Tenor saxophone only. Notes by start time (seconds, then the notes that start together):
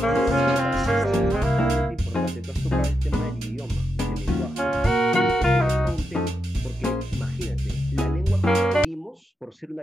0.02 A#3
0.31 C#4
0.58 C4
0.88 A#3
1.04 G3
1.34 G#3
1.43 A#3
4.58 C#4
4.86 F#4
5.15 F#4
5.44 F4
5.61 D#4
8.46 A#3
8.74 D4